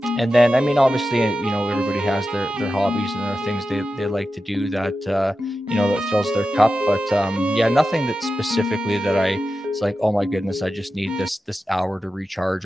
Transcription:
X:1
M:5/4
L:1/8
Q:1/4=106
K:Bbdor
V:1 name="Fiddle"
A d c B2 A c B A G | A4 z6 | B e d c2 B d c B A | B4 z4 z B |]
V:2 name="Marimba"
B,2 A D A2 D A2 C | B,2 A D A2 D A2 C | B,2 A D A2 D A2 C | B,2 A D A2 D A2 C |]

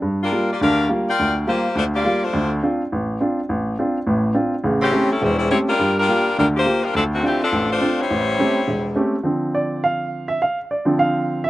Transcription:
X:1
M:4/4
L:1/8
Q:"Swing" 1/4=208
K:Dm
V:1 name="Saxophone section"
z [G,DFB]2 [B,FGd] [DGBf]2 z [FBdg]- | [FBdg] z [B,FGc]2 [A,DFc] [B,FGd]2 [A,DFc]- | [A,DFc] z6 z | z8 |
z [E,^B,^CG]2 [G,CEA] [G,CE^B] [G,CEB] [G,B,E^c] [G,DF_B]- | [G,DFB] [G,DFB]3 [G,DFB] [B,FGc]2 [G,DFB] | [F,CDA] [_E,A,C^F] [=E,A,CG] [=F,CDA]2 [A,D=Fc]2 [G,Ec^c]- | [G,Ec^c]6 z2 |
z8 | z8 |]
V:2 name="Grand piano"
z8 | z8 | z8 | z8 |
z8 | z8 | z8 | z8 |
z2 d2 f3 e | f z d2 f3 e |]
V:3 name="Grand piano"
G,,2 [G,B,F] z [D,,D,]2 [G,B,F] z | D,,2 [G,B,F] z D,,2 [G,B,F] z | [D,,D,]2 [CDF] z A,,,2 [CDF] z | A,,,2 [CDF] z [A,,,A,,]2 [CDF] z |
[A,,,^C,]2 [A,^B,^CG] z [E,,,E,,]2 [A,B,CG] z | [G,,G,]2 [B,FG] z [D,,D,]2 [B,FG] z | D,,2 [CDF] z A,,,2 [CDF] z | A,,,2 [A,^B,^CG] z E,,,2 [A,B,CG] z |
[D,F,C]8 | z3 [D,F,C]4- [D,F,C] |]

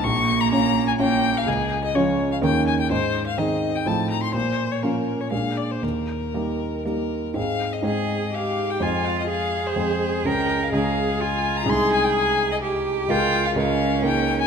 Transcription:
X:1
M:3/4
L:1/16
Q:1/4=125
K:Bbdor
V:1 name="Violin"
d'3 b b3 a g3 f | [K:Ab] A3 e d3 f g2 a g | c3 f e3 g =a2 b c' | c3 d B3 d f2 =d c |
B8 B4 | f3 e e4 f3 g | a2 f e f3 c c4 | g3 f f4 a3 b |
c'2 a g a3 e z4 | g3 f f4 g3 a |]
V:2 name="Cello"
B,8 B,4 | [K:Ab] z4 F,4 E,4 | z4 E,4 F,4 | z4 F,4 A,4 |
z4 G,4 G,4 | z4 A4 G4 | F4 A8 | B4 A4 F4 |
A8 G4 | F4 D8 |]
V:3 name="Grand piano"
B,,,4 [DFd]4 [DFd]4 | [K:Ab] D,,4 [DFd]4 [E,,DEB]4 | A,,4 [CEA]4 [=A,,CEF]4 | B,,4 [B,DF]4 [B,,B,=DA]4 |
E,,4 [B,EG]4 [B,EG]4 | [A,,A,CA]4 [A,,A,CA]8 | [F,,A,CA]8 [F,,A,CA]4 | [D,,A,DA]4 [D,,A,DA]8 |
[C,,A,EA]12 | [D,,A,FB]4 [D,,A,FB]4 [D,,B,EB]4 |]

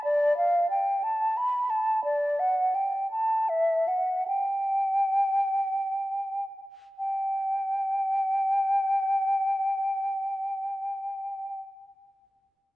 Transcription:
X:1
M:6/8
L:1/8
Q:3/8=45
K:G
V:1 name="Flute"
d =f g a b a | d f g a e f | g4- g z | g6- |
g6 |]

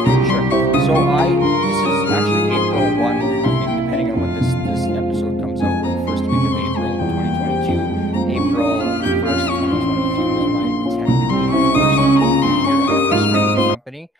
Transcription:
X:1
M:6/8
L:1/16
Q:3/8=88
K:Fm
V:1 name="Violin"
b2 c'2 d'2 e'2 d'2 b2 | c'2 d'2 e'2 f'2 e'2 c'2 | g2 a2 b2 c'2 g2 =e2 | f6 z6 |
a2 b2 c'2 d'2 c'2 a2 | g8- g2 b2 | d'2 e'2 f'2 g'2 f'2 d'2 | c'8- c'2 z2 |
b2 c'2 d'2 e'2 d'2 b2 | c'2 d'2 e'2 f'2 e'2 c'2 |]
V:2 name="Cello"
G6 F6 | B6 A6 | G6 =E6 | F8- F z3 |
A,2 B,2 C2 D2 C2 A,2 | G,8- G,2 B,2 | D2 E2 F2 G2 F2 D2 | C8- C2 z2 |
B,2 C2 D2 E2 D2 B,2 | C2 D2 E2 F2 E2 C2 |]
V:3 name="Grand piano"
C,,2 G,2 [=Ec]2 D,,2 F,2 [FA]2 | G,,2 G,2 [DB]2 A,,2 F,2 [CA]2 | B,,,2 B,2 [DG]2 C,,2 B,2 [D=E]2 | F,,2 C,2 [A,CF]2 [A,CF]2 A,2 [A,CF]2 |
F,,2 C2 A,2 C,2 C2 F2 | =E,,2 B,2 [CG]2 F,,2 A,2 [CF]2 | B,,,2 D2 B,2 F,,2 D2 F2 | =A,,,2 C2 [EF]2 B,,,2 B,2 [DF]2 |
C,,2 G,2 [C=E]2 D,,2 D2 [FA]2 | G,,2 D2 [GB]2 A,,2 C2 [Fc]2 |]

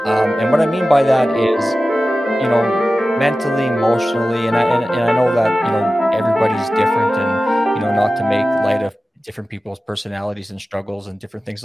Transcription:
X:1
M:3/4
L:1/8
Q:1/4=162
K:F
V:1 name="Flute"
f6 | e2 e2 e2 | f2 g2 e2 | f2 f3 z |
a a a a a a | b b b b b b | a2 a2 g2 | g2 g3 z |]
V:2 name="Oboe"
c2 A2 A2 | d2 c2 c2 | c2 d2 c2 | c2 A B c A |
f f f f f f | e e e e e e | f2 f2 g2 | g2 g3 z |]
V:3 name="Bassoon"
F,,4 A,,2 | G,,6 | A,,2 B,,2 C,2 | F,,4- F,, z |
A B c A c A | G F E E A G | A B c2 B G | F2 E3 z |]
V:4 name="Clarinet"
A B c A c A | G F E E A G | c A G B A G | G2 F3 z |
C C C C C C | C C C C C C | C2 C2 D2 | C2 C3 z |]
V:5 name="French horn" clef=bass
A,4 A,2 | B,2 C2 C2 | A,2 G, A, B,2 | A,2 A,3 z |
F, F, F, F, F, F, | G, G, G, G, G, G, | A,4 B,2 | C,4- C, z |]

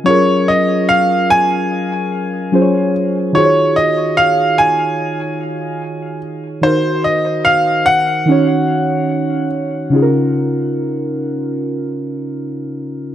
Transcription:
X:1
M:4/4
L:1/8
Q:1/4=73
K:Ebdor
V:1 name="Grand piano"
d e f a4 z | d e f a4 z | c e f g4 z | z8 |]
V:2 name="Synth keys"
[G,DFAB]6 [G,DFAcd]2 | [E,EFGAcd]8 | [E,EGBc]4 [E,DEGd]4 | [D,DEFAB]8 |]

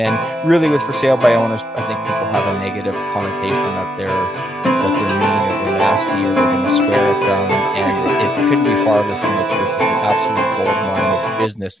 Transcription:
X:1
M:4/4
L:1/8
Q:"Swing" 1/4=209
K:Am
V:1 name="Hollow-body jazz guitar"
z8 | z8 | z8 | z8 |
C D E G A2 E G | A E D2 C2 D E | G2 B2 A2 G2 | E2 D4 z2 |
E2 B2 A2 A2 | c2 A4 z2 |]
V:2 name="Bouzouki"
[A,,E,CE] [E,CE]3 [A,,E,CE]2 [A,,E,CE]2 | [A,,E,CE] [E,CE]3 [A,,E,CE]2 [A,,E,CE]2 | [G,,D,B,E] [D,B,E]3 [G,,D,B,E]2 [G,,D,B,E]2 | [G,,D,B,E] [D,B,E]3 [G,,D,B,E]2 [G,,D,B,E]2 |
[A,,E,CE] [E,CE] [A,,E,CE] [E,CE] [A,,E,CE] [E,CE] [A,,E,CE] [E,CE] | [A,,E,CE] [E,CE] [A,,E,CE] [E,CE] [A,,E,CE] [E,CE] [A,,E,CE] [E,CE] | [G,,D,B,E] [D,B,E] [G,,D,B,E] [D,B,E] [G,,D,B,E] [D,B,E] [G,,D,B,E] [D,B,E] | [G,,D,B,E] [D,B,E] [G,,D,B,E] [D,B,E] [G,,D,B,E] [D,B,E] [G,,D,B,E] [D,B,E] |
[A,,E,CE] [E,CE] [A,,E,CE] [E,CE] [A,,E,CE] [E,CE] [A,,E,CE] [E,CE] | [A,,E,CE] [E,CE] [A,,E,CE] [E,CE] [A,,E,CE] [E,CE] [A,,E,CE] [E,CE] |]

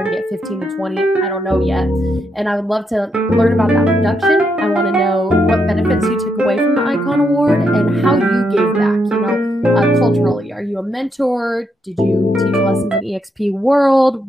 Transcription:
X:1
M:4/4
L:1/8
Q:"Swing" 1/4=111
K:Bblyd
V:1 name="Hollow-body jazz guitar"
A C _E G ^F4 | z3 [A,A] [B,B] [Dd] [Ee] [Gg] | (3[Ff] [_E_e] [Ff] [_G_g] [Ff] [Ee] [_G,G] [A,A] [Cc] | (3[Dd] [B,B] [F,F] [D,D] [E,E] [F,F] [_G,_G] [=G,=G] [A,A] |
[_A,_A] [=A,=A] [B,B] [Cc] [Dd] z3 | z4 z B d e |]
V:2 name="Tonewheel organ"
z4 z [D,,D,^F,C^A]3 | z4 [G,,F,B,CA]3 z | z3 [F,,F,A,_E_G]3 z2 | z3 [B,,F,A,CDE]3 z2 |
z3 [B,,F,CD_A]3 z2 | z4 [A,,G,CEA]3 z |]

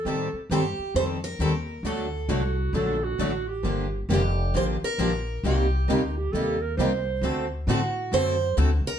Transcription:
X:1
M:4/4
L:1/16
Q:"Swing" 1/4=134
K:Dphr
V:1 name="Steel-string acoustic guitar"
z4 G4 c2 B6 | A6 z8 z2 | z4 G4 c2 B6 | G6 z8 z2 |
z4 ^F4 c4 z2 B2 |]
V:2 name="Clarinet"
A3 z12 z | z4 ^F4 A2 F4 G2- | G3 z12 z | z4 E2 G2 A2 B2 c4- |
c3 z12 z |]
V:3 name="Steel-string acoustic guitar"
[E,G,CGA]2 z2 [E,G,CGA]2 z2 [E,G,CGA]2 z2 [E,G,CGA]2 z2 | [D,A,D^FA]2 z2 [D,A,DFA]2 z2 [D,A,DFA]2 z2 [D,A,DFA]2 z2 | [D,F,B,DG]2 z2 [D,F,B,DG]2 z2 [D,F,B,DG]2 z2 [D,F,B,DG]2 z2 | [C,G,B,EG]2 z2 [C,G,B,EG]2 z2 [C,G,B,EG]2 z2 [C,G,B,EG]2 z2 |
[D,A,C^FA]2 z2 [D,A,CFA]2 z2 [D,A,CFA]2 z2 [D,A,CFA]2 z2 |]
V:4 name="Steel-string acoustic guitar"
[E,G,CGA]2 z2 [E,G,CGA]2 z2 [E,G,CGA]2 z2 [E,G,CGA]2 z2 | [D,^F,A,D^F]2 z2 [D,F,A,DF]2 z2 [D,F,A,DF]2 z2 [D,F,A,DF]2 z2 | [D,F,B,DG]2 z2 [D,F,B,DG]2 z2 [D,F,B,DG]2 z2 [D,F,B,DG]2 z2 | [C,G,B,EG]2 z2 [C,G,B,EG]2 z2 [C,G,B,EG]2 z2 [C,G,B,EG]2 z2 |
[D,A,C^FA]2 z2 [D,A,CFA]2 z2 [D,A,CFA]2 z2 [D,A,CFA]2 z2 |]
V:5 name="Upright bass" clef=bass
A,,2 z2 G,,2 z2 F,,4 E,,4 | D,,4 C,,4 B,,,4 A,,,4 | G,,,4 F,,,4 A,,,2 z2 B,,,4 | C,,4 D,,4 E,,4 C,,4 |
D,,4 A,,4 ^F,,4 D,,2 z2 |]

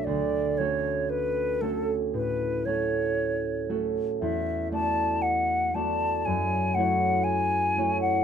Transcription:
X:1
M:4/4
L:1/16
Q:1/4=58
K:Dlyd
V:1 name="Flute"
d2 c2 B2 A z B2 c4 z2 | e2 a2 f2 a2 g2 f2 g3 f |]
V:2 name="Harp"
[D,,A,CDFc]2 [A,CFA]4 [A,CFA]2 A,,2 [A,CFA]4 [A,CFA]2 | E,,2 [A,B,Fd]4 [A,B,Fd]2 F,,2 [A,EFc]4 [A,EFc]2 |]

